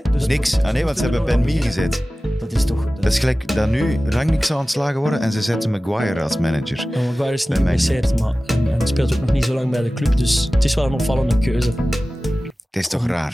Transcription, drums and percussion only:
0.06 kick loud
0.53 kick loud
1.31 kick medium
1.62 snare medium
1.93 cross-stick medium
1.93 snare loud
2.56 kick loud
3.03 kick loud
3.49 cross-stick medium
3.49 snare loud
4.12 snare medium
4.29 kick medium
4.43 cross-stick medium
4.43 snare loud
7.56 kick loud
7.56 closed hi-hat medium
7.87 closed hi-hat medium
8.03 kick loud
8.18 closed hi-hat medium
8.49 cross-stick medium
8.49 snare loud
8.49 closed hi-hat medium
8.81 closed hi-hat medium
9.12 snare medium
9.12 closed hi-hat medium
9.29 kick medium
9.43 cross-stick medium
9.43 snare loud
9.43 closed hi-hat medium
9.74 closed hi-hat medium
10.06 kick loud
10.06 closed hi-hat medium
10.37 closed hi-hat medium
10.53 kick loud
10.68 closed hi-hat medium
11.00 closed hi-hat medium
11.31 kick loud
11.31 closed hi-hat medium
11.62 snare medium
11.62 closed hi-hat medium
11.93 cross-stick medium
11.93 snare loud
11.93 closed hi-hat medium
12.24 closed hi-hat medium

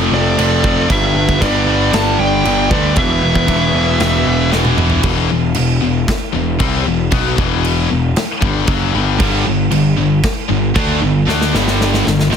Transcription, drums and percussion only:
0.39 china medium
0.64 kick loud
0.90 kick loud
0.90 china medium
1.29 kick medium
1.42 kick loud
1.42 china medium
1.93 snare loud
1.93 china medium
2.45 china medium
2.71 kick medium
2.96 kick loud
2.96 china medium
3.35 kick medium
3.48 kick medium
3.48 china medium
4.00 snare loud
4.00 china medium
4.52 snare medium
4.65 high tom medium
4.78 mid tom medium
4.90 floor tom medium
5.03 kick loud
5.03 crash medium
5.55 crash medium
6.08 kick medium
6.08 snare loud
6.08 crash medium
6.60 kick loud
6.60 crash medium
7.12 kick loud
7.12 crash medium
7.38 kick loud
7.65 crash medium
8.16 snare loud
8.16 crash medium
8.42 kick loud
8.67 kick loud
8.67 crash medium
9.20 kick loud
9.20 crash medium
9.71 crash medium
10.23 kick loud
10.23 snare loud
10.23 crash medium
10.76 kick loud
10.76 crash medium
11.29 snare medium
11.41 snare medium
11.55 snare medium
11.67 snare medium
11.81 snare medium
11.94 snare medium
12.07 snare medium
12.20 snare medium
12.33 snare medium

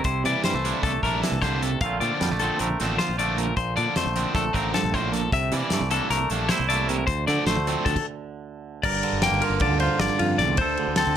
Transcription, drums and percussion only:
0.04 kick loud
0.04 closed hi-hat medium
0.25 closed hi-hat medium
0.44 snare loud
0.44 closed hi-hat medium
0.65 closed hi-hat medium
0.83 kick loud
0.83 closed hi-hat medium
1.03 kick medium
1.03 closed hi-hat medium
1.23 snare medium
1.23 closed hi-hat medium
1.42 kick medium
1.42 snare soft
1.42 closed hi-hat medium
1.63 closed hi-hat medium
1.81 kick loud
1.81 closed hi-hat medium
2.01 closed hi-hat medium
2.21 snare loud
2.21 closed hi-hat medium
2.39 closed hi-hat medium
2.59 closed hi-hat medium
2.80 snare soft
2.80 closed hi-hat medium
2.99 snare loud
2.99 closed hi-hat medium
3.19 closed hi-hat medium
3.38 closed hi-hat medium
3.57 kick loud
3.57 closed hi-hat medium
3.77 closed hi-hat medium
3.96 snare loud
3.96 closed hi-hat medium
4.16 closed hi-hat medium
4.35 kick loud
4.35 snare soft
4.35 closed hi-hat medium
4.54 kick medium
4.54 closed hi-hat medium
4.74 snare loud
4.74 closed hi-hat medium
4.94 kick medium
4.94 closed hi-hat medium
5.13 snare soft
5.13 closed hi-hat medium
5.32 kick loud
5.32 closed hi-hat medium
5.52 closed hi-hat medium
5.70 snare loud
5.70 closed hi-hat medium
5.91 closed hi-hat medium
6.11 snare soft
6.11 closed hi-hat medium
6.30 closed hi-hat medium
6.49 snare loud
6.49 closed hi-hat medium
6.70 closed hi-hat medium
6.89 closed hi-hat medium
7.08 kick loud
7.08 closed hi-hat medium
7.28 snare soft
7.28 closed hi-hat medium
7.47 snare loud
7.47 closed hi-hat medium
7.67 closed hi-hat medium
7.86 kick loud
7.86 closed hi-hat medium
7.96 kick medium
7.96 crash medium
8.84 kick loud
8.84 crash loud
9.03 ride medium
9.22 snare loud
9.22 ride loud
9.42 ride medium
9.60 kick loud
9.60 ride loud
9.80 ride medium
9.99 snare loud
9.99 ride medium
10.19 ride medium
10.39 snare soft
10.39 ride medium
10.57 kick loud
10.57 ride medium
10.77 ride medium
10.96 snare loud
10.96 ride medium

